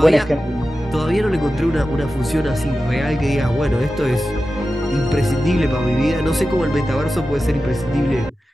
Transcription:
0.00 3.62 A#1 medium
0.00 3.67 A#1 soft
0.00 3.62 A#2 soft
0.00 0.38 D#3 medium
0.00 3.50 D#3 medium
0.00 3.50 A#3 medium
0.00 3.62 D#4 soft
0.00 0.38 G4 soft
0.00 3.62 A#4 medium
0.00 0.38 D#5 medium
0.14 0.29 A#3 soft
0.37 0.61 G3 medium
0.37 0.52 G3 medium
0.37 1.31 A#4 medium
0.37 0.62 G5 medium
0.60 0.76 D#3 medium
0.60 0.72 A#3 medium
0.60 0.73 A#5 medium
0.60 taiko medium
0.71 0.84 G#3 medium
0.71 0.85 G#5 medium
0.84 1.30 G3 medium
0.84 0.99 G3 soft
0.84 1.31 G5 medium
1.08 1.22 D#4 medium
1.31 1.46 D#3 medium
1.31 1.54 G3 medium
1.31 1.78 C5 medium
1.31 1.55 G5 medium
1.54 1.69 G3 medium
1.54 1.64 G#3 medium
1.54 1.67 G#5 medium
1.65 1.78 G#3 medium
1.65 1.79 G#5 medium
1.78 1.92 D#3 medium
1.78 2.72 G3 medium
1.78 2.26 A#4 medium
1.78 2.72 G5 medium
1.78 taiko medium
2.01 2.16 A#3 medium
2.24 2.38 G3 medium
2.24 3.19 D#5 medium
2.47 2.62 D#3 medium
2.47 taiko medium
2.71 3.19 F3 medium
2.71 2.86 G3 medium
2.71 3.18 F5 medium
2.95 3.09 D#4 medium
2.95 taiko high medium
3.18 3.33 D#3 medium
3.18 3.65 G3 medium
3.18 3.66 D5 medium
3.18 3.66 G5 medium
3.18 taiko low-mid medium
3.42 3.56 G3 soft
3.42 taiko low medium
3.64 7.43 G#1 medium
3.64 7.37 G#1 medium
3.64 7.38 G#2 medium
3.64 7.38 D#3 medium
3.64 4.43 G#3 medium
3.64 3.80 G#3 medium
3.64 7.38 C4 medium
3.64 7.37 D#4 medium
3.64 7.37 C5 medium
3.64 4.59 C5 medium
3.64 4.60 G#5 medium
3.64 taiko medium
3.90 4.04 D#4 medium
4.12 4.27 C4 medium
4.36 4.50 G#3 medium
4.36 taiko medium
4.59 4.74 C4 soft
4.59 5.52 F4 medium
4.59 5.07 A#4 medium
4.59 5.54 F6 loud
4.82 4.97 G#4 medium
5.06 5.20 G#3 medium
5.06 5.53 G#4 medium
5.29 5.44 C4 medium
5.53 5.67 G#3 medium
5.53 6.47 D#4 medium
5.53 5.99 C5 medium
5.53 6.47 D#6 medium
5.53 taiko medium
5.76 5.91 D#4 medium
6.00 6.14 C4 medium
6.00 7.38 C5 medium
6.23 6.38 G#3 medium
6.23 taiko medium
6.46 6.94 C4 medium
6.46 6.61 C4 medium
6.46 6.93 C6 medium
6.70 6.85 G#4 medium
6.94 7.18 D#3 medium
6.94 7.08 G#3 medium
6.94 7.18 D#5 medium
7.16 7.29 F3 medium
7.16 7.32 C4 medium
7.16 7.29 F5 medium
7.30 7.42 D#3 medium
7.30 7.42 D#5 medium
7.40 8.30 A#1 medium
7.40 8.30 A#2 medium
7.40 7.87 D3 medium
7.40 8.30 F3 medium
7.40 7.54 A#3 medium
7.40 8.30 C4 medium
7.40 8.30 A#4 medium
7.40 8.30 C5 medium
7.40 7.88 D5 medium
7.40 taiko medium
7.64 7.78 F4 medium
7.87 8.11 F3 medium
7.87 8.02 D4 medium
7.87 8.12 F5 medium
8.10 8.22 G#3 medium
8.10 8.25 A#3 medium
8.10 8.24 G#5 medium
8.10 taiko medium
8.22 8.30 G3 medium
8.22 8.30 G5 soft

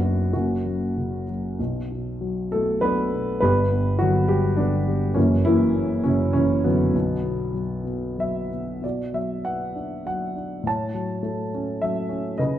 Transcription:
0.00 0.28 F#1 medium
0.00 0.03 F#2 medium
0.00 0.32 F#2 soft
0.00 0.31 F#3 medium
0.00 0.30 B3 medium
0.00 0.30 D4 medium
0.00 0.32 F#4 medium
0.33 1.55 F#1 medium
0.33 1.55 F#2 medium
0.33 0.64 F#3 medium
0.33 1.25 A#3 medium
0.33 1.25 C#4 soft
0.33 1.24 F#4 medium
0.65 1.28 F#3 soft
0.97 1.58 C#3 soft
1.30 1.59 F#3 soft
1.59 3.38 B1 medium
1.59 1.90 B2 medium
1.92 2.49 B2 soft
2.21 2.80 F#3 soft
2.51 3.10 B2 soft
2.51 2.81 A3 medium
2.51 2.83 A4 medium
2.81 3.39 F#3 soft
2.81 3.38 B3 medium
2.81 3.38 D4 medium
2.81 3.39 B4 medium
3.12 3.40 B2 soft
3.40 5.12 G1 medium
3.40 5.12 G2 medium
3.40 3.70 B3 medium
3.40 3.96 D4 medium
3.40 3.97 G4 medium
3.40 3.95 B4 medium
3.72 4.57 B3 medium
3.99 4.57 D3 medium
3.99 4.28 F#3 medium
3.99 4.29 F#4 medium
4.28 4.86 G3 medium
4.28 4.58 G4 medium
4.57 5.12 D3 medium
4.57 5.13 B3 medium
4.57 5.18 D4 medium
4.88 5.16 G3 medium
5.14 6.90 F#1 medium
5.14 5.46 F#2 medium
5.14 5.44 C#3 medium
5.14 5.43 E3 medium
5.14 5.43 A#3 medium
5.14 5.46 C#4 medium
5.45 6.05 F#2 medium
5.45 6.01 E3 medium
5.45 6.01 A#3 medium
5.45 6.06 E4 loud
5.76 6.02 C#4 medium
6.04 6.63 F#2 medium
6.04 6.33 C#3 medium
6.04 6.32 C#4 medium
6.33 6.62 C#3 medium
6.33 6.92 E3 medium
6.33 6.64 C#4 medium
6.64 6.94 F#2 medium
6.64 6.92 B2 medium
6.64 8.49 D3 medium
6.64 7.52 F#3 medium
6.64 8.48 B3 medium
6.93 8.79 B1 medium
6.93 7.21 B2 medium
7.23 7.83 B2 soft
7.54 8.17 F#3 soft
7.84 8.49 B2 soft
8.18 8.81 F#3 soft
8.18 8.80 E5 medium
8.51 8.80 B2 soft
8.82 10.61 B2 medium
8.82 9.16 D5 medium
8.86 9.74 F#4 soft
9.13 10.04 F#3 soft
9.13 9.47 E5 medium
9.45 10.62 B3 soft
9.45 10.05 F#5 medium
9.75 10.34 D4 soft
10.06 10.63 F#3 soft
10.06 10.67 F#5 medium
10.36 10.64 D4 soft
10.63 12.33 A2 medium
10.63 11.50 C#5 medium
10.63 11.21 A5 medium
10.94 11.81 F#3 soft
11.23 12.34 A3 soft
11.54 12.08 C#4 medium
11.82 12.38 F#3 soft
11.82 12.40 E5 medium
12.09 12.38 C#4 medium
12.38 12.58 C#3 medium
12.38 12.58 B4 medium
12.38 12.58 D#5 medium

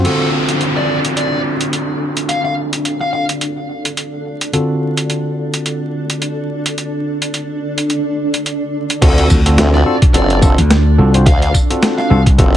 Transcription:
0.05 4.51 D3 medium
0.05 4.51 C4 medium
0.05 12.57 D4 medium
0.05 4.51 F4 medium
0.05 4.51 F#4 medium
0.05 0.27 A4 medium
0.05 4.51 A4 medium
0.05 closed hi-hat soft
0.05 crash medium
0.05 downlifter medium
0.22 12.57 A4 medium
0.49 closed hi-hat medium
0.60 12.57 D5 medium
0.60 closed hi-hat soft
0.77 0.97 D5 medium
1.05 closed hi-hat medium
1.17 1.39 D5 medium
1.17 closed hi-hat medium
1.61 closed hi-hat medium
1.73 closed hi-hat medium
2.17 closed hi-hat medium
2.29 2.39 F5 medium
2.29 closed hi-hat medium
2.45 2.53 F5 medium
2.73 closed hi-hat medium
2.85 closed hi-hat soft
3.01 3.09 F5 medium
3.13 3.23 F5 medium
3.29 closed hi-hat medium
3.41 closed hi-hat medium
3.85 closed hi-hat medium
3.97 closed hi-hat soft
4.41 closed hi-hat medium
4.53 8.99 D3 medium
4.53 8.99 C4 medium
4.53 8.99 F4 medium
4.53 8.99 F#4 medium
4.53 8.99 A4 medium
4.53 closed hi-hat soft
4.97 closed hi-hat medium
5.10 closed hi-hat soft
5.54 closed hi-hat medium
5.66 closed hi-hat medium
6.10 closed hi-hat medium
6.22 closed hi-hat medium
6.66 closed hi-hat medium
6.78 closed hi-hat soft
7.22 closed hi-hat medium
7.34 closed hi-hat soft
7.78 closed hi-hat medium
7.90 closed hi-hat soft
8.34 closed hi-hat medium
8.46 closed hi-hat soft
8.90 closed hi-hat medium
9.02 9.28 D2 loud
9.02 9.40 C4 loud
9.02 9.40 F4 medium
9.02 9.40 F#4 medium
9.02 9.40 A4 loud
9.02 9.24 A4 medium
9.02 kick loud
9.02 closed hi-hat medium
9.02 crash loud
9.18 closed hi-hat soft
9.30 9.56 D2 loud
9.30 kick medium
9.30 tambourine medium
9.46 9.83 C4 medium
9.46 9.83 F4 medium
9.46 9.83 F#4 medium
9.46 9.83 A4 loud
9.46 closed hi-hat medium
9.58 9.84 D2 medium
9.58 snare loud
9.58 closed hi-hat medium
9.74 9.95 D5 medium
9.74 snare soft
9.86 9.96 C4 medium
9.86 9.96 F4 medium
9.86 9.96 F#4 medium
9.86 9.96 A4 loud
10.02 kick loud
10.02 closed hi-hat medium
10.14 10.56 F#1 loud
10.14 10.40 C4 loud
10.14 10.40 F4 medium
10.14 10.40 F#4 medium
10.14 10.40 A4 loud
10.14 10.36 D5 medium
10.14 closed hi-hat medium
10.30 closed hi-hat soft
10.42 10.58 C4 loud
10.42 10.58 F4 medium
10.42 10.58 F#4 medium
10.42 10.58 A4 loud
10.42 kick loud
10.42 tambourine medium
10.58 10.96 D2 medium
10.58 closed hi-hat medium
10.70 snare loud
10.70 closed hi-hat medium
10.98 11.24 C2 medium
10.98 11.12 C4 medium
10.98 11.12 F4 medium
10.98 11.12 F#4 medium
10.98 11.12 A4 medium
11.14 11.26 C4 medium
11.14 11.26 F4 medium
11.14 11.26 F#4 medium
11.14 11.26 C5 medium
11.14 closed hi-hat medium
11.26 11.52 D2 loud
11.26 11.37 F5 medium
11.26 kick loud
11.26 closed hi-hat medium
11.42 11.50 F5 medium
11.42 closed hi-hat soft
11.54 kick medium
11.54 tambourine medium
11.70 12.08 C4 medium
11.70 12.08 F4 medium
11.70 12.08 F#4 medium
11.70 12.08 A4 loud
11.70 closed hi-hat medium
11.83 snare loud
11.83 closed hi-hat medium
11.98 12.06 F5 loud
11.98 snare soft
12.10 12.37 C2 medium
12.10 12.20 C4 medium
12.10 12.20 F4 medium
12.10 12.20 F#4 medium
12.10 12.20 A4 loud
12.10 12.21 F5 medium
12.26 kick loud
12.26 closed hi-hat medium
12.38 12.57 F#1 loud
12.38 12.57 C4 loud
12.38 12.57 F4 medium
12.38 12.57 F#4 loud
12.38 12.57 A4 loud
12.38 kick loud
12.38 closed hi-hat medium

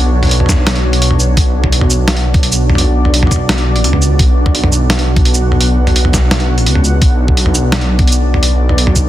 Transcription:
0.00 0.84 B1 medium
0.00 9.08 B3 medium
0.00 9.08 D4 medium
0.00 9.08 F#4 medium
0.00 1.36 C#5 medium
0.23 closed hi-hat soft
0.23 mid tom medium
0.25 closed hi-hat soft
0.27 closed hi-hat soft
0.29 closed hi-hat soft
0.31 closed hi-hat medium
0.40 mid tom soft
0.46 kick medium
0.46 snare medium
0.46 mid tom soft
0.46 shaker medium
0.52 mid tom medium
0.67 snare loud
0.67 closed hi-hat medium
0.76 closed hi-hat soft
0.84 1.36 B1 medium
0.93 closed hi-hat soft
1.02 closed hi-hat medium
1.11 mid tom medium
1.20 shaker soft
1.37 2.42 B1 loud
1.37 4.18 D5 medium
1.37 kick loud
1.37 closed hi-hat medium
1.64 kick medium
1.64 mid tom medium
1.72 closed hi-hat medium
1.81 mid tom medium
1.90 shaker medium
2.08 snare loud
2.08 closed hi-hat medium
2.17 closed hi-hat soft
2.34 kick loud
2.34 closed hi-hat soft
2.43 3.77 B1 medium
2.43 closed hi-hat medium
2.52 shaker medium
2.70 mid tom medium
2.75 closed hi-hat medium
2.75 mid tom soft
2.81 mid tom soft
3.05 mid tom soft
3.14 closed hi-hat medium
3.23 mid tom medium
3.27 mid tom medium
3.31 kick medium
3.31 mid tom medium
3.31 shaker medium
3.36 mid tom soft
3.49 snare loud
3.49 closed hi-hat medium
3.58 closed hi-hat soft
3.75 3.85 A1 loud
3.75 closed hi-hat soft
3.84 4.18 C#2 medium
3.84 closed hi-hat medium
3.93 mid tom medium
4.02 shaker soft
4.19 5.24 B1 loud
4.19 7.01 F#5 medium
4.19 kick loud
4.19 closed hi-hat medium
4.46 kick medium
4.46 mid tom soft
4.55 closed hi-hat medium
4.64 mid tom medium
4.72 shaker medium
4.90 snare loud
4.90 closed hi-hat medium
4.99 closed hi-hat soft
5.16 kick loud
5.16 closed hi-hat soft
5.25 6.59 B1 medium
5.25 closed hi-hat medium
5.34 shaker medium
5.52 mid tom medium
5.61 closed hi-hat medium
5.87 closed hi-hat soft
5.87 mid tom soft
5.96 closed hi-hat medium
6.05 mid tom medium
6.13 kick medium
6.13 snare medium
6.13 shaker medium
6.31 snare loud
6.31 closed hi-hat medium
6.40 closed hi-hat soft
6.58 6.68 A1 medium
6.58 closed hi-hat soft
6.66 7.01 C#2 medium
6.66 closed hi-hat medium
6.75 mid tom soft
6.84 shaker soft
7.02 8.06 B1 loud
7.02 9.08 D5 medium
7.02 kick loud
7.02 closed hi-hat medium
7.28 kick medium
7.37 closed hi-hat medium
7.46 mid tom medium
7.55 shaker medium
7.72 snare loud
7.72 closed hi-hat medium
7.81 closed hi-hat soft
7.99 kick loud
7.99 closed hi-hat soft
8.07 9.08 B1 medium
8.07 closed hi-hat medium
8.12 shaker medium
8.34 mid tom medium
8.43 closed hi-hat medium
8.69 mid tom medium
8.78 closed hi-hat medium
8.87 mid tom medium
8.96 kick medium
8.96 shaker medium

